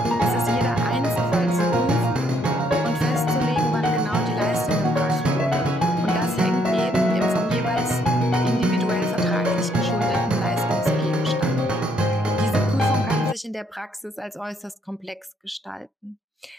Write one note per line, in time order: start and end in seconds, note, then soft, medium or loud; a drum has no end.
0.00 0.18 A#2 medium
0.00 0.12 G#5 loud
0.05 0.43 G#3 medium
0.05 0.18 A#3 medium
0.05 0.44 C#4 medium
0.05 0.44 F4 medium
0.05 pandeiro medium
0.11 0.21 A#5 medium
0.19 0.74 F2 medium
0.19 0.57 A#2 medium
0.19 0.33 G#4 medium
0.19 0.33 C#5 medium
0.19 0.34 F5 medium
0.19 0.30 G#5 medium
0.19 0.34 A#5 medium
0.19 pandeiro medium
0.28 0.39 F#5 medium
0.35 0.46 C#5 soft
0.35 0.47 F5 soft
0.35 0.48 G#5 medium
0.35 0.47 A#5 medium
0.35 pandeiro soft
0.47 0.65 G#3 medium
0.47 0.65 C#4 medium
0.47 0.65 F4 medium
0.47 0.61 G#4 medium
0.47 0.60 C#5 medium
0.47 0.87 F5 medium
0.47 0.59 F5 medium
0.47 0.58 A#5 medium
0.47 pandeiro medium
0.59 0.74 A#2 medium
0.59 0.75 C#5 soft
0.59 0.75 F5 soft
0.59 0.74 A#5 soft
0.59 pandeiro medium
0.76 1.13 A#2 medium
0.76 1.31 A#2 medium
0.76 0.94 G#3 medium
0.76 0.94 C#4 medium
0.76 0.94 F4 medium
0.76 0.89 G#4 medium
0.76 0.90 C#5 medium
0.76 0.90 F5 medium
0.76 0.90 A#5 medium
0.76 pandeiro medium
0.91 1.03 C#5 soft
0.91 0.96 F5 medium
0.91 1.03 F5 soft
0.91 1.03 A#5 soft
0.91 pandeiro soft
1.03 1.31 G#3 medium
1.03 1.31 C#4 medium
1.03 1.32 F4 medium
1.03 1.30 D#5 medium
1.03 muted cavaquinho stroke soft
1.03 pandeiro medium
1.16 1.30 A#2 medium
1.16 1.45 C#5 medium
1.16 1.45 F5 medium
1.16 1.44 A#5 medium
1.16 pandeiro medium
1.32 1.87 F2 medium
1.32 1.69 F3 loud
1.32 1.61 C#5 medium
1.32 pandeiro medium
1.47 1.71 G#3 medium
1.47 1.72 C#4 medium
1.47 1.72 F4 medium
1.47 1.59 C#5 soft
1.47 1.59 F5 soft
1.47 1.60 A#5 soft
1.47 pandeiro soft
1.58 1.73 G#4 medium
1.58 1.74 C5 medium
1.58 1.73 C#5 soft
1.58 1.72 F5 medium
1.58 1.71 A#5 medium
1.58 pandeiro medium
1.72 1.86 A#2 medium
1.72 1.84 G#3 medium
1.72 1.84 C#4 medium
1.72 1.84 F4 medium
1.72 2.68 A#4 medium
1.72 1.88 C#5 medium
1.72 1.87 F5 medium
1.72 1.87 A#5 medium
1.72 pandeiro medium
1.89 2.13 A#2 medium
1.89 2.43 A#2 medium
1.89 2.27 G#3 medium
1.89 2.27 C#4 medium
1.89 2.28 F4 medium
1.89 2.02 G#4 medium
1.89 2.02 C#5 medium
1.89 2.02 F5 medium
1.89 2.02 A#5 medium
1.89 pandeiro medium
2.03 2.14 C#5 soft
2.03 2.15 F5 soft
2.03 2.15 A#5 soft
2.03 pandeiro soft
2.15 2.41 C3 medium
2.15 muted cavaquinho stroke soft
2.15 pandeiro medium
2.29 2.68 G#3 medium
2.29 2.68 C#4 medium
2.29 2.68 F4 medium
2.29 pandeiro medium
2.44 2.99 F2 medium
2.44 2.70 C#3 medium
2.44 2.57 G#4 medium
2.44 2.58 C#5 medium
2.44 2.58 F5 medium
2.44 2.57 A#5 medium
2.44 pandeiro medium
2.58 2.71 C#5 soft
2.58 2.71 F5 soft
2.58 2.72 A#5 soft
2.58 pandeiro soft
2.71 2.98 D#3 medium
2.71 2.89 G#3 medium
2.71 2.90 C#4 medium
2.71 2.90 F4 medium
2.71 2.85 G#4 medium
2.71 3.15 C#5 medium
2.71 2.85 C#5 medium
2.71 2.84 F5 medium
2.71 2.84 A#5 medium
2.71 pandeiro medium
2.85 3.00 C#5 soft
2.85 2.99 F5 soft
2.85 2.99 A#5 soft
2.85 pandeiro medium
3.00 3.37 D#3 medium
3.00 3.55 D#3 medium
3.00 3.25 A#3 soft
3.00 3.25 C#4 medium
3.00 3.27 D#4 medium
3.00 3.26 F#4 medium
3.00 3.27 A#4 medium
3.00 3.28 C#5 medium
3.00 3.28 F#5 medium
3.00 pandeiro medium
3.14 3.19 F5 medium
3.14 pandeiro soft
3.27 3.67 A#3 medium
3.27 3.67 C#4 soft
3.27 3.39 D#4 soft
3.27 3.67 F#4 medium
3.27 3.39 A#4 soft
3.27 3.39 C#5 medium
3.27 3.57 F#5 medium
3.27 3.40 F#5 medium
3.27 pandeiro medium
3.40 3.54 D#3 medium
3.40 3.51 D#4 medium
3.40 3.51 A#4 medium
3.40 3.51 C#5 medium
3.40 3.51 F#5 medium
3.40 pandeiro medium
3.56 4.11 A#2 medium
3.56 4.05 D#3 medium
3.56 3.86 G#5 medium
3.56 pandeiro medium
3.72 4.09 A#3 medium
3.72 4.09 C#4 medium
3.72 4.10 F#4 medium
3.72 pandeiro soft
3.83 3.97 D#4 medium
3.83 3.96 A#4 medium
3.83 3.96 C#5 medium
3.83 4.42 F#5 loud
3.83 3.95 F#5 medium
3.83 pandeiro medium
3.96 4.11 A#4 soft
3.96 4.11 C#5 soft
3.96 4.11 F#5 soft
3.96 pandeiro medium
4.12 4.61 A#2 medium
4.12 4.67 D#3 medium
4.12 4.37 A#3 medium
4.12 4.37 C#4 soft
4.12 4.38 D#4 medium
4.12 4.37 F#4 medium
4.12 4.39 A#4 medium
4.12 4.39 C#5 medium
4.12 4.40 F#5 medium
4.12 pandeiro medium
4.30 pandeiro soft
4.39 4.78 A#3 medium
4.39 4.78 C#4 medium
4.39 4.51 D#4 soft
4.39 4.79 F#4 medium
4.39 4.51 A#4 soft
4.39 4.52 C#5 soft
4.39 4.67 D#5 medium
4.39 4.52 F#5 soft
4.39 pandeiro medium
4.52 4.63 D#4 medium
4.52 4.63 A#4 medium
4.52 4.63 C#5 medium
4.52 4.64 F#5 medium
4.52 pandeiro medium
4.68 5.23 A#2 medium
4.68 5.17 D#3 medium
4.68 4.75 D#5 medium
4.68 pandeiro medium
4.84 5.22 A#3 medium
4.84 5.22 C#4 medium
4.84 5.22 F#4 medium
4.84 4.96 A#4 soft
4.84 4.96 C#5 soft
4.84 4.97 F#5 soft
4.84 pandeiro soft
4.96 5.10 D#4 medium
4.96 5.10 A#4 medium
4.96 5.40 C#5 medium
4.96 5.09 C#5 medium
4.96 5.08 F#5 medium
4.96 pandeiro medium
5.09 5.24 A#4 soft
5.09 5.24 C#5 soft
5.09 5.23 F#5 soft
5.09 pandeiro medium
5.25 5.61 C#3 medium
5.25 5.79 C#3 medium
5.25 5.42 E3 medium
5.25 5.42 B3 medium
5.25 5.42 D#4 medium
5.25 5.51 E4 medium
5.25 5.52 B4 medium
5.25 5.52 C#5 medium
5.25 5.53 E5 medium
5.25 pandeiro medium
5.40 5.53 E5 medium
5.40 pandeiro soft
5.52 5.79 E3 medium
5.52 5.80 B3 medium
5.52 5.80 D#4 medium
5.52 5.64 E4 soft
5.52 5.65 B4 soft
5.52 5.65 C#5 soft
5.52 5.65 E5 medium
5.52 5.79 F#5 medium
5.52 pandeiro medium
5.65 5.78 C#3 medium
5.65 5.76 E4 medium
5.65 5.76 B4 medium
5.65 5.76 C#5 medium
5.65 5.76 E5 medium
5.65 pandeiro medium
5.81 6.35 G#2 medium
5.81 6.29 F3 medium
5.81 6.11 G#5 loud
5.81 pandeiro medium
5.97 6.20 E3 medium
5.97 6.20 B3 medium
5.97 6.20 D#4 medium
5.97 pandeiro soft
6.08 6.22 E4 medium
6.08 6.21 B4 medium
6.08 6.21 C#5 medium
6.08 6.20 E5 medium
6.08 6.61 F#5 loud
6.08 pandeiro medium
6.21 6.60 A#3 medium
6.21 6.61 E4 medium
6.21 6.61 G#4 medium
6.21 6.36 B4 soft
6.21 6.36 C#5 soft
6.21 6.36 E5 soft
6.21 pandeiro medium
6.37 6.91 F#3 medium
6.37 6.86 F#3 medium
6.37 6.63 F#4 medium
6.37 6.64 A#4 medium
6.37 6.65 C#5 medium
6.37 6.66 E5 medium
6.37 pandeiro medium
6.54 pandeiro soft
6.64 6.91 A#3 medium
6.64 6.92 E4 medium
6.64 6.77 F#4 soft
6.64 6.92 G#4 medium
6.64 6.77 A#4 soft
6.64 6.77 C#5 medium
6.64 6.93 E5 medium
6.64 6.78 E5 medium
6.64 pandeiro medium
6.78 6.88 F#4 medium
6.78 6.88 A#4 medium
6.78 6.88 C#5 medium
6.78 6.89 E5 medium
6.78 pandeiro medium
6.94 7.47 C#3 medium
6.94 7.42 F#3 medium
6.94 7.20 E5 medium
6.94 pandeiro medium
7.08 7.46 A#3 medium
7.08 7.46 E4 medium
7.08 7.47 G#4 medium
7.08 7.20 A#4 soft
7.08 7.21 C#5 soft
7.08 7.21 E5 soft
7.08 pandeiro soft
7.20 7.34 F#4 medium
7.20 7.34 A#4 medium
7.20 7.34 C#5 medium
7.20 7.60 D#5 medium
7.20 7.33 E5 medium
7.20 pandeiro medium
7.34 7.49 A#4 soft
7.34 7.49 C#5 soft
7.34 7.48 E5 soft
7.34 pandeiro medium
7.49 7.85 B2 medium
7.49 8.03 B3 medium
7.49 7.75 D#4 medium
7.49 7.74 D#4 medium
7.49 7.74 F#4 medium
7.49 7.74 A#4 medium
7.49 7.76 A#4 medium
7.49 7.76 B4 medium
7.49 7.77 D#5 medium
7.49 pandeiro medium
7.64 7.77 F5 medium
7.64 pandeiro soft
7.76 7.88 D#4 soft
7.76 8.04 D#4 medium
7.76 8.04 F#4 medium
7.76 7.88 A#4 soft
7.76 8.04 A#4 medium
7.76 7.89 B4 medium
7.76 7.89 D#5 medium
7.76 8.03 F#5 medium
7.76 pandeiro medium
7.89 8.03 B2 medium
7.89 8.00 D#4 medium
7.89 8.00 A#4 medium
7.89 8.00 B4 medium
7.89 8.00 D#5 medium
7.89 pandeiro medium
8.06 8.54 B2 medium
8.06 8.59 F#3 medium
8.06 8.32 G#5 medium
8.06 pandeiro medium
8.20 8.44 D#4 medium
8.20 8.44 F#4 medium
8.20 8.44 A#4 medium
8.20 pandeiro soft
8.32 8.47 D#4 medium
8.32 8.47 A#4 medium
8.32 8.46 B4 medium
8.32 8.45 D#5 medium
8.32 8.91 F#5 loud
8.32 pandeiro medium
8.46 8.57 D#4 medium
8.46 8.57 F#4 medium
8.46 8.57 A#4 medium
8.46 8.61 A#4 soft
8.46 8.61 B4 soft
8.46 8.60 D#5 soft
8.46 pandeiro medium
8.62 9.10 F#3 medium
8.62 9.16 B3 medium
8.62 8.79 D#4 medium
8.62 8.88 D#4 medium
8.62 8.79 F#4 medium
8.62 8.79 A#4 medium
8.62 8.89 A#4 medium
8.62 8.89 B4 medium
8.62 8.90 D#5 medium
8.62 pandeiro medium
8.78 pandeiro soft
8.89 9.16 D#4 medium
8.89 9.01 D#4 soft
8.89 9.16 F#4 medium
8.89 9.01 A#4 soft
8.89 9.17 A#4 medium
8.89 9.02 B4 soft
8.89 9.17 D#5 medium
8.89 9.02 D#5 soft
8.89 pandeiro medium
9.02 9.12 D#4 medium
9.02 9.13 A#4 medium
9.02 9.13 B4 medium
9.02 9.13 D#5 medium
9.02 pandeiro medium
9.18 9.66 F3 medium
9.18 9.47 D#5 medium
9.18 pandeiro medium
9.33 9.70 D#4 medium
9.33 9.71 A#4 medium
9.33 9.44 A#4 soft
9.33 9.44 B4 soft
9.33 9.44 D#5 medium
9.33 pandeiro soft
9.44 9.58 D#4 medium
9.44 9.58 A#4 medium
9.44 9.57 B4 medium
9.44 9.90 C#5 medium
9.44 9.57 D#5 medium
9.44 pandeiro medium
9.58 9.73 A#4 soft
9.58 9.72 B4 soft
9.58 9.72 D#5 soft
9.58 pandeiro medium
9.73 10.10 A#2 medium
9.73 10.28 A#3 medium
9.73 9.91 C#4 medium
9.73 9.99 G#4 medium
9.73 9.91 G#4 medium
9.73 9.91 C5 medium
9.73 10.00 C#5 medium
9.73 10.00 F5 medium
9.73 10.01 A#5 medium
9.73 pandeiro medium
9.89 9.94 F5 medium
9.89 pandeiro soft
10.00 10.54 C#4 medium
10.00 10.12 G#4 soft
10.00 10.54 G#4 medium
10.00 10.54 C5 medium
10.00 10.13 C#5 soft
10.00 10.16 F5 medium
10.00 10.13 F5 soft
10.00 10.13 A#5 soft
10.00 pandeiro medium
10.13 10.27 A#2 medium
10.13 10.24 G#4 medium
10.13 10.24 C#5 medium
10.13 10.24 F5 medium
10.13 10.20 G5 medium
10.13 10.25 A#5 medium
10.13 pandeiro medium
10.30 10.78 A#2 medium
10.30 10.84 F3 medium
10.30 pandeiro medium
10.44 10.73 F5 medium
10.44 pandeiro soft
10.56 10.84 C#4 medium
10.56 10.70 G#4 medium
10.56 10.84 G#4 medium
10.56 10.84 C5 medium
10.56 10.70 C#5 medium
10.56 10.69 F5 medium
10.56 10.68 A#5 medium
10.56 pandeiro medium
10.69 10.85 C#5 soft
10.69 10.86 D#5 medium
10.69 10.84 F5 soft
10.69 10.84 A#5 soft
10.69 pandeiro medium
10.85 11.40 D#3 medium
10.85 11.34 D#3 medium
10.85 10.95 C#4 medium
10.85 11.11 D#4 medium
10.85 11.12 G4 medium
10.85 10.95 G4 medium
10.85 10.95 C5 medium
10.85 11.66 C#5 medium
10.85 11.13 C#5 medium
10.85 11.13 D#5 medium
10.85 pandeiro medium
11.02 11.25 C#4 medium
11.02 11.25 G4 medium
11.02 11.25 C5 medium
11.02 pandeiro soft
11.13 11.24 D#4 soft
11.13 11.25 G4 soft
11.13 11.25 C#5 soft
11.13 11.25 D#5 medium
11.13 pandeiro medium
11.25 11.51 C#4 medium
11.25 11.36 D#4 medium
11.25 11.36 G4 medium
11.25 11.51 G4 medium
11.25 11.52 C5 medium
11.25 11.37 C#5 medium
11.25 11.37 D#5 medium
11.25 pandeiro medium
11.42 11.96 A#2 medium
11.42 11.68 C3 medium
11.42 pandeiro medium
11.57 11.95 C#4 medium
11.57 11.95 G4 medium
11.57 11.69 G4 soft
11.57 11.95 C5 medium
11.57 11.69 C#5 soft
11.57 11.70 D#5 soft
11.57 pandeiro soft
11.69 11.95 A#2 medium
11.69 11.83 D#4 medium
11.69 11.82 G4 medium
11.69 11.82 C#5 medium
11.69 11.81 D#5 medium
11.69 pandeiro medium
11.82 11.97 G4 soft
11.82 11.97 C#5 soft
11.82 11.96 D#5 soft
11.82 pandeiro medium
11.98 12.34 G#2 medium
11.98 12.52 G#3 medium
11.98 12.15 D#4 soft
11.98 12.16 G4 medium
11.98 12.23 G#4 medium
11.98 12.24 C5 medium
11.98 12.16 C5 medium
11.98 12.24 D#5 medium
11.98 12.25 G5 medium
11.98 pandeiro medium
12.13 pandeiro soft
12.25 12.78 D#4 medium
12.25 12.78 G4 medium
12.25 12.37 G#4 soft
12.25 12.37 C5 soft
12.25 12.78 C5 medium
12.25 12.37 D#5 medium
12.25 12.38 G5 soft
12.25 pandeiro medium
12.38 12.51 G#2 medium
12.38 12.48 G#4 medium
12.38 12.48 C5 medium
12.38 12.49 D#5 medium
12.38 12.49 G5 medium
12.38 pandeiro medium
12.53 13.02 G#2 loud
12.53 13.08 D#3 medium
12.53 12.60 D#5 medium
12.53 pandeiro medium
12.69 pandeiro soft
12.80 13.08 D#4 medium
12.80 13.09 G4 medium
12.80 12.95 G#4 medium
12.80 12.94 C5 medium
12.80 13.09 C5 medium
12.80 12.94 D#5 medium
12.80 13.34 G5 loud
12.80 12.92 G5 medium
12.80 pandeiro medium
12.94 13.09 C5 soft
12.94 13.09 D#5 soft
12.94 13.08 G5 soft
12.94 pandeiro medium
13.10 13.34 D#3 medium
13.10 13.34 G#3 medium
13.10 13.34 G#4 medium
13.10 13.34 C5 medium
13.10 13.34 D#5 medium
13.10 13.34 G5 medium
13.10 pandeiro medium
13.25 13.34 D#4 medium
13.25 13.34 G4 medium
13.25 13.34 C5 medium
13.25 pandeiro soft